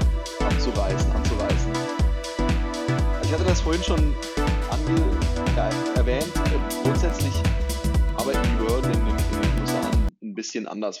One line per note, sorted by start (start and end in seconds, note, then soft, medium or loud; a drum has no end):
0.00 0.13 C2 loud
0.00 10.09 E4 medium
0.00 5.95 B4 medium
0.00 10.09 B4 medium
0.00 5.92 D5 medium
0.00 10.09 D5 medium
0.00 5.95 B5 medium
0.00 10.09 B5 medium
0.00 kick loud
0.00 closed hi-hat medium
0.26 closed hi-hat medium
0.26 open hi-hat loud
0.40 0.49 G1 medium
0.40 0.67 B3 loud
0.40 0.67 D4 medium
0.40 0.67 A4 loud
0.40 closed hi-hat medium
0.50 kick loud
0.50 snare loud
0.50 closed hi-hat medium
0.66 snare medium
0.75 kick medium
0.75 closed hi-hat medium
0.75 open hi-hat loud
0.90 0.98 C3 medium
0.90 1.36 B3 medium
0.90 1.36 D4 medium
0.90 1.36 E4 medium
0.90 closed hi-hat medium
1.00 kick loud
1.00 closed hi-hat medium
1.15 1.23 C2 loud
1.15 snare soft
1.25 1.46 E2 medium
1.25 kick medium
1.25 snare medium
1.25 closed hi-hat medium
1.25 open hi-hat loud
1.40 1.72 B3 medium
1.40 1.72 D4 medium
1.40 1.72 E4 medium
1.40 closed hi-hat medium
1.49 1.85 C3 loud
1.49 kick loud
1.49 snare loud
1.49 closed hi-hat medium
1.49 open hi-hat medium
1.74 1.93 B3 medium
1.74 1.93 D4 medium
1.74 1.93 E4 medium
1.74 closed hi-hat medium
1.74 open hi-hat loud
1.89 snare medium
1.89 closed hi-hat medium
1.99 2.11 C2 loud
1.99 kick loud
1.99 closed hi-hat medium
2.23 closed hi-hat medium
2.23 open hi-hat loud
2.39 2.47 G1 medium
2.39 2.85 B3 medium
2.39 2.85 D4 medium
2.39 2.85 E4 medium
2.39 closed hi-hat medium
2.49 kick loud
2.49 snare loud
2.49 closed hi-hat medium
2.74 closed hi-hat medium
2.74 open hi-hat loud
2.88 2.97 C3 medium
2.88 3.15 B3 medium
2.88 3.15 D4 medium
2.88 3.15 E4 loud
2.88 snare soft
2.88 closed hi-hat soft
2.99 kick loud
2.99 closed hi-hat medium
3.13 snare soft
3.23 3.35 G2 medium
3.23 closed hi-hat medium
3.23 open hi-hat loud
3.38 3.46 E2 medium
3.38 closed hi-hat soft
3.48 3.60 G2 medium
3.48 kick loud
3.48 snare loud
3.48 closed hi-hat medium
3.63 3.82 C2 medium
3.63 snare medium
3.72 closed hi-hat medium
3.72 open hi-hat loud
3.88 3.96 C2 medium
3.88 closed hi-hat medium
3.97 4.10 C2 loud
3.97 kick loud
3.97 closed hi-hat medium
4.22 snare loud
4.22 closed hi-hat medium
4.22 open hi-hat loud
4.37 4.45 G1 medium
4.37 4.64 B3 medium
4.37 4.64 D4 medium
4.37 4.64 A4 loud
4.37 snare loud
4.37 closed hi-hat medium
4.47 kick loud
4.47 snare loud
4.47 closed hi-hat medium
4.61 snare loud
4.61 closed hi-hat medium
4.72 kick medium
4.72 closed hi-hat medium
4.72 open hi-hat loud
4.87 4.95 C3 medium
4.87 5.33 B3 medium
4.87 5.33 D4 medium
4.87 5.33 E4 medium
4.87 closed hi-hat soft
4.97 kick loud
4.97 closed hi-hat medium
5.11 5.20 C2 loud
5.11 snare soft
5.22 5.43 E2 medium
5.22 kick medium
5.22 snare medium
5.22 closed hi-hat medium
5.22 open hi-hat loud
5.36 5.69 B3 medium
5.36 5.69 D4 medium
5.36 5.69 E4 medium
5.36 closed hi-hat soft
5.46 5.82 C3 loud
5.46 kick loud
5.46 snare loud
5.46 closed hi-hat medium
5.46 open hi-hat medium
5.71 5.89 B3 medium
5.71 5.89 D4 medium
5.71 5.89 E4 medium
5.71 closed hi-hat medium
5.71 open hi-hat loud
5.86 snare medium
5.86 closed hi-hat soft
5.96 6.08 C2 loud
5.96 10.09 B4 medium
5.96 10.09 E5 medium
5.96 10.09 B5 medium
5.96 kick loud
5.96 closed hi-hat medium
5.96 cabasa soft
6.11 low conga medium
6.21 closed hi-hat medium
6.21 open hi-hat loud
6.21 muted conga soft
6.21 high conga medium
6.21 cabasa medium
6.35 6.44 G1 medium
6.35 6.81 B3 medium
6.35 6.82 D4 medium
6.35 6.82 E4 medium
6.35 closed hi-hat medium
6.35 cabasa medium
6.45 kick loud
6.45 snare loud
6.45 closed hi-hat medium
6.45 muted conga medium
6.45 cabasa soft
6.60 high conga medium
6.70 closed hi-hat medium
6.70 open hi-hat loud
6.70 cabasa loud
6.85 6.93 C3 medium
6.85 7.11 B3 medium
6.85 7.11 D4 medium
6.85 7.11 E4 loud
6.85 snare soft
6.85 closed hi-hat soft
6.85 muted conga soft
6.85 cabasa soft
6.95 kick loud
6.95 closed hi-hat medium
6.95 high conga loud
6.95 cabasa soft
7.10 snare soft
7.10 muted conga medium
7.20 7.32 G2 medium
7.20 closed hi-hat medium
7.20 open hi-hat loud
7.20 low conga medium
7.20 cabasa loud
7.34 7.43 E2 medium
7.34 closed hi-hat soft
7.34 high conga medium
7.34 cabasa medium
7.44 7.57 G2 medium
7.44 kick loud
7.44 snare loud
7.44 closed hi-hat medium
7.44 muted conga medium
7.44 cabasa soft
7.59 7.79 C2 medium
7.59 snare medium
7.69 closed hi-hat medium
7.69 open hi-hat loud
7.69 muted conga medium
7.69 cabasa medium
7.84 7.93 C2 medium
7.84 closed hi-hat soft
7.84 high conga medium
7.84 low conga medium
7.84 cabasa medium
7.94 8.06 C2 loud
7.94 kick loud
7.94 closed hi-hat medium
7.94 cabasa soft
8.09 muted conga medium
8.09 low conga medium
8.19 closed hi-hat medium
8.19 open hi-hat loud
8.19 high conga medium
8.19 cabasa medium
8.34 8.42 G1 medium
8.34 8.60 B3 medium
8.34 8.60 D4 medium
8.34 8.60 A4 loud
8.34 closed hi-hat medium
8.34 muted conga medium
8.34 cabasa medium
8.44 kick loud
8.44 snare loud
8.44 closed hi-hat medium
8.44 cabasa soft
8.59 snare soft
8.59 high conga medium
8.69 kick medium
8.69 closed hi-hat medium
8.69 open hi-hat loud
8.69 muted conga soft
8.69 cabasa medium
8.83 8.92 C3 medium
8.83 9.29 B3 medium
8.83 9.29 D4 medium
8.83 9.29 E4 loud
8.83 closed hi-hat medium
8.83 cabasa soft
8.93 kick loud
8.93 closed hi-hat medium
8.93 muted conga medium
8.93 high conga medium
8.93 cabasa soft
9.08 9.17 C2 loud
9.08 snare soft
9.18 9.40 E2 medium
9.18 kick medium
9.18 snare medium
9.18 closed hi-hat medium
9.18 open hi-hat medium
9.18 cabasa medium
9.33 9.65 B3 medium
9.33 9.66 D4 medium
9.33 9.66 E4 loud
9.33 closed hi-hat medium
9.33 muted conga soft
9.33 high conga medium
9.33 cabasa soft
9.43 9.78 C3 loud
9.43 kick loud
9.43 snare loud
9.43 closed hi-hat medium
9.43 open hi-hat medium
9.43 cabasa soft
9.57 muted conga medium
9.68 9.86 B3 medium
9.68 9.86 D4 medium
9.68 9.86 E4 loud
9.68 closed hi-hat medium
9.68 open hi-hat loud
9.68 cabasa medium
9.83 snare medium
9.83 closed hi-hat medium
9.83 high conga medium
9.83 cabasa soft
9.92 10.05 C2 loud
9.92 kick loud
9.92 closed hi-hat medium
9.92 riser medium
9.92 muted conga medium
9.92 cabasa soft